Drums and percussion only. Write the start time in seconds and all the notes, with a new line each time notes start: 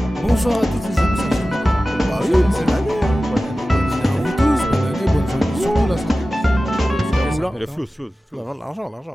0.15 snare
0.29 kick, snare
0.50 snare
0.63 snare, hi-hat pedal
0.84 snare
0.97 kick, snare
1.18 snare
1.31 snare, hi-hat pedal
1.52 snare
1.66 kick, snare
1.86 snare
2.00 snare, hi-hat pedal
2.21 snare
2.34 kick, snare
2.55 snare
2.68 snare, hi-hat pedal
2.88 snare
3.02 kick, snare
3.23 snare
3.37 snare, hi-hat pedal
3.57 snare
3.70 kick, snare
3.91 snare
4.04 snare, hi-hat pedal
4.26 snare
4.39 kick, snare
4.60 snare
4.73 snare, hi-hat pedal
4.94 snare
5.07 kick, snare
5.28 snare
5.41 snare, hi-hat pedal
5.62 snare
5.76 kick, snare
5.96 snare
6.10 snare, hi-hat pedal
6.31 snare
6.44 kick, snare
6.65 snare
6.72 snare
6.79 snare, hi-hat pedal
6.99 floor tom
7.13 kick, crash